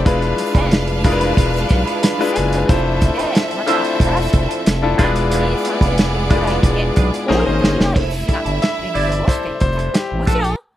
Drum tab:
CC |----------------|----------------|----------------|x---------------|
HH |xxxxxxxxxxxxx-xx|x-xxxxxxxxxxx-xx|x-xxx-xxx-xx----|--xxx-oxx-xxx-xx|
SD |----o-------o---|----o-------o---|----o--o----o-oo|----o-------o---|
BD |o--o--o-o-o-----|o-o-----o-o---o-|---o--o-o-o-----|o-o-----o-o---o-|